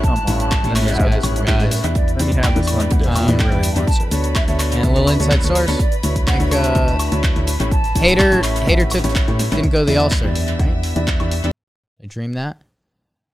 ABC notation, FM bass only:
X:1
M:4/4
L:1/16
Q:1/4=125
K:Edor
V:1 name="FM bass" clef=bass
A,,,2 A,,,3 A,,,3 A,,,2 A,,,2 A,,3 E,,- | E,,2 E,,3 E,,3 E,,3 E,,2 E,,2 E,, | z2 D,,3 D,,3 D,,3 D,,2 D,,2 D,, | z2 D,,3 D,,3 D,,3 D,,2 D,,2 A,,,- |
A,,,2 A,,,3 A,,,3 A,,,3 A,,,2 A,,2 A,,, | z2 E,,3 E,,3 E,,3 E,,2 E,,2 E,, |]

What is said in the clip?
Come on. Me Let and me those have guys this were one guys. today. Let me have this one Look, today. he Um, really wants it. And a little inside source, like uh, Hader Hader took didn't go to the All Star game, right? I dreamed that.